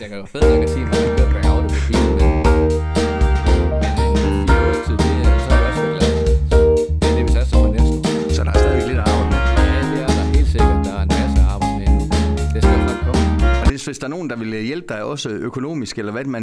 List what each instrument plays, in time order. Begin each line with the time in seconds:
0.41 baritone saxophone D#2, fingered electric bass D#2, saxophone section G3 A#3 D#4, reed electric piano A#3 D#4 G4 A#4, kick, closed hi-hat, tambourine
0.67 closed hi-hat
0.92 reed electric piano A#3 D#4 G4 A#4, snare, closed hi-hat, tambourine
1.17 fingered electric bass C#2, kick, closed hi-hat
1.43 fingered electric bass D#2, reed electric piano A#3 D#4 G4 A#4, kick, closed hi-hat, tambourine
1.69 fingered electric bass C#2, closed hi-hat
1.93 fingered electric bass C#2, baritone saxophone F2, reed electric piano A#3 D#4 G4 A#4, snare, closed hi-hat, tambourine
2.19 fingered electric bass D2, baritone saxophone D#2, kick, closed hi-hat
2.44 baritone saxophone D#2, fingered electric bass D#2, saxophone section A#3 D#4 G4, reed electric piano A#3 D#4 G4 A#4, kick, closed hi-hat, tambourine
2.70 closed hi-hat
2.95 reed electric piano A#3 D#4 G4 A#4, snare, closed hi-hat, tambourine
3.21 fingered electric bass C#2, kick, closed hi-hat
3.34 snare
3.45 fingered electric bass D#2, baritone saxophone F2, reed electric piano A#3 D#4 G4 A#4, kick, snare, tambourine
3.72 fingered electric bass C#2, reed electric piano D#5
3.81 reed electric piano G5, snare
3.97 fingered electric bass C#2, reed electric piano A#3 D#4 G4 A#4 A#5, mid tom, tambourine
4.15 snare
4.22 fingered electric bass D2, baritone saxophone G2
4.47 fingered electric bass D#2, saxophone section G3 A#3 F4, reed electric piano A#3 D#4 G4 A#4, kick, closed hi-hat, tambourine
4.73 closed hi-hat
4.86 fingered electric bass D#2, saxophone section G3 A#3 D#4
4.98 fingered electric bass D#2, saxophone section A#3 D#4 G4, reed electric piano A#3 D#4 G4 A#4, snare, closed hi-hat, tambourine
5.24 fingered electric bass C2, saxophone section A#3 C#4 F4, kick, closed hi-hat
5.37 snare
5.49 fingered electric bass A#1, saxophone section G3 A#3 D#4, reed electric piano A#3 D#4 G4 C#5, kick, closed hi-hat, tambourine
5.75 fingered electric bass D#3, reed electric piano A#3 D#4 G4 A#4, closed hi-hat
6.00 fingered electric bass D#2, reed electric piano A#3 D#4 G4 A#4, snare, closed hi-hat, tambourine
6.15 snare
6.26 fingered electric bass D2, kick, closed hi-hat
6.51 fingered electric bass D#2, reed electric piano A#3 D#4 G4 A#4, kick, closed hi-hat, tambourine
6.77 closed hi-hat
6.89 fingered electric bass D#2
7.01 fingered electric bass D#2, reed electric piano A#3 D#4 G4 A#4, snare, closed hi-hat, tambourine
7.28 fingered electric bass C2, kick, closed hi-hat
7.41 closed hi-hat
7.53 fingered electric bass A#1, reed electric piano A#3 D#4 G4 C5, kick, closed hi-hat, tambourine
7.78 fingered electric bass D#3, reed electric piano A#3 D#4 G4 A#4, kick, closed hi-hat
7.92 closed hi-hat
8.03 reed electric piano A#3 D#4 G4 A#4, snare, closed hi-hat, tambourine
8.18 snare
8.29 fingered electric bass D#2, closed hi-hat
8.54 fingered electric bass D#2, saxophone section G#3 C4 F4, reed electric piano C4 D#4 F#4 G#4, kick, closed hi-hat, tambourine
8.80 closed hi-hat
8.92 fingered electric bass D#2, saxophone section G#3 C4 D#4
9.05 fingered electric bass D#2, saxophone section C4 D#4 F#4, reed electric piano C4 D#4 F#4 G#4, snare, closed hi-hat, tambourine
9.31 fingered electric bass C2, saxophone section A#3 C#4 F4, kick, closed hi-hat
9.45 snare
9.55 fingered electric bass D#2, saxophone section G#3 C4 D#4, reed electric piano C4 D#4 F#4 A#4, kick, closed hi-hat, tambourine
9.81 fingered electric bass D#3, reed electric piano C4 D#4 F#4 A#4, closed hi-hat
9.95 closed hi-hat
10.07 fingered electric bass D#2, reed electric piano C4 D#4 F#4 G#4, snare, closed hi-hat, tambourine
10.22 snare
10.34 kick, closed hi-hat
10.46 fingered electric bass D#2
10.58 fingered electric bass D#2, reed electric piano G#3 C#4 F4 G#4, kick, closed hi-hat, tambourine
10.84 closed hi-hat
10.97 fingered electric bass D#2
11.09 fingered electric bass C#2, reed electric piano G#3 C#4 F4 G#4, snare, closed hi-hat, tambourine
11.36 fingered electric bass A#1, kick, closed hi-hat
11.49 closed hi-hat
11.60 fingered electric bass G#1, reed electric piano G#3 C#4 F4 G#4, closed hi-hat, tambourine
11.86 fingered electric bass D#3, reed electric piano G#3 C#4 F4 G#4, kick, closed hi-hat
11.99 closed hi-hat
12.10 fingered electric bass D#2, reed electric piano G#3 C#4 F4 G#4 G#5, snare, closed hi-hat, tambourine
12.37 fingered electric bass D2, reed electric piano F5, closed hi-hat
12.62 baritone saxophone D#2, reed electric piano G3 A#3 D#4 G4, saxophone section G3 A#3 F4, kick, closed hi-hat, tambourine
12.88 closed hi-hat
13.02 fingered electric bass D#2, saxophone section G3 A#3 D#4
13.14 fingered electric bass D#2, reed electric piano G3 A#3 D#4 G4, saxophone section A#3 D#4 G4, snare, closed hi-hat, tambourine
13.39 fingered electric bass C2, saxophone section A#3 C#4 F4, kick, closed hi-hat
13.53 snare
13.65 fingered electric bass A#1, reed electric piano G3 A#3 D#4 A#4, saxophone section G3 A#3 D#4, kick, closed hi-hat, tambourine